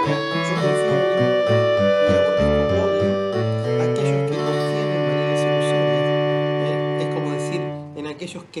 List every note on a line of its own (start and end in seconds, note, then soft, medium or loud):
0.00 0.29 D3 soft
0.00 0.54 A3 medium
0.00 0.55 E4 soft
0.00 0.57 E4 medium
0.00 0.56 G4 soft
0.06 0.14 D3 medium
0.06 0.61 C#5 medium
0.31 0.57 E3 soft
0.31 0.61 E3 medium
0.55 0.86 D3 soft
0.55 0.86 A3 soft
0.55 4.27 D4 soft
0.55 4.27 F#4 soft
0.62 0.70 D3 medium
0.62 1.40 F#4 medium
0.62 3.95 D5 medium
0.88 1.15 C#3 soft
0.88 0.98 C#3 medium
1.18 1.44 B2 soft
1.18 1.27 B2 medium
1.47 1.74 A2 soft
1.47 1.57 A2 medium
1.47 1.79 F#4 medium
1.77 2.04 G2 soft
1.77 1.86 G2 soft
1.77 2.40 B4 medium
2.07 2.34 F#2 soft
2.07 2.16 F#2 medium
2.37 2.65 D2 soft
2.37 2.69 D2 medium
2.37 2.72 A4 medium
2.69 2.77 F#2 medium
2.69 2.97 F#2 soft
2.69 3.33 G4 medium
3.00 3.29 G2 soft
3.00 3.09 G2 medium
3.33 3.62 A2 soft
3.33 3.65 A2 medium
3.33 3.40 F#4 soft
3.64 3.95 B2 soft
3.64 3.98 B2 medium
3.64 4.31 A4 medium
3.98 4.29 C#3 soft
3.98 4.32 C#3 soft
4.32 7.64 D3 soft
4.32 7.65 D3 medium
4.32 7.67 F#4 medium
4.32 7.64 D5 medium
4.39 7.71 A3 soft
4.46 7.78 D4 soft
4.53 7.85 F#4 soft
4.60 7.92 D5 soft